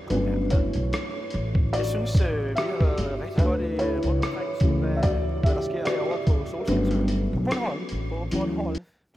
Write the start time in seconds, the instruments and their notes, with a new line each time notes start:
Already playing: felt piano F#4 G4 D5 E5
0.10 upright bass G1, felt piano F#3 A3 B3 C#4 D4 B4, closed hi-hat
0.50 felt piano E4 C#5, kick, closed hi-hat
0.73 upright bass B1, closed hi-hat
0.93 cross-stick, closed hi-hat
1.30 upright bass A1, closed hi-hat
1.55 kick
1.73 felt piano F#4 D5, closed hi-hat
2.15 kick, closed hi-hat
2.55 felt piano G4 E5, cross-stick, closed hi-hat
2.80 kick, cross-stick
2.98 upright bass G1, closed hi-hat
3.38 upright bass D2, felt piano D4 B4, kick, closed hi-hat
3.79 felt piano E4 C#5, closed hi-hat
4.03 upright bass C#2, closed hi-hat
4.22 cross-stick, closed hi-hat
4.60 upright bass C#2, felt piano C#3 E3 A3, kick, closed hi-hat
4.96 felt piano E5
5.03 upright bass D2, felt piano F#4 D5, kick, closed hi-hat
5.43 felt piano G4 E5, kick, closed hi-hat
5.85 felt piano F#4 D5, cross-stick, closed hi-hat
6.11 cross-stick
6.27 kick, closed hi-hat
6.61 felt piano A#4
6.67 upright bass G1, felt piano F#3 A3 B3 C#4 D4 B4, closed hi-hat
6.91 closed hi-hat
7.08 closed hi-hat
7.33 upright bass B1
7.51 cross-stick, closed hi-hat
7.89 upright bass A1, closed hi-hat
8.31 upright bass D2, felt piano E3 F#3 C#4, closed hi-hat
8.75 closed hi-hat